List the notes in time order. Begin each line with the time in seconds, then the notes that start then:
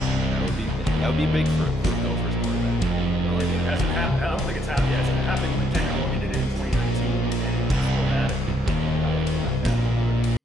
Already playing: C1 C2
0.48 C1 C2, ride
0.68 C1 C2
0.87 D#1 D#2, kick, ride
1.46 ride
1.65 C1 C2
1.84 A#1 A#2, kick, snare, ride
2.44 ride
2.82 F1 F2, kick, ride
3.40 ride
3.79 D#1 D#2, kick, ride
4.09 C1 C2
4.38 C1 C2, ride
4.77 C1 C2, kick, ride
5.37 ride
5.55 C1 C2
5.75 D#1 D#2, kick, snare, ride
6.04 C1 C2
6.33 C1 C2, ride
6.55 snare
6.72 A#1 A#2, kick, ride
7.32 ride
7.70 C1 C2, kick, crash
8.29 C1 C2, ride
8.48 C1 C2
8.67 D#1 D#2, kick, ride
9.27 ride
9.45 C1 C2
9.65 A#1 A#2, kick, snare, ride
10.24 ride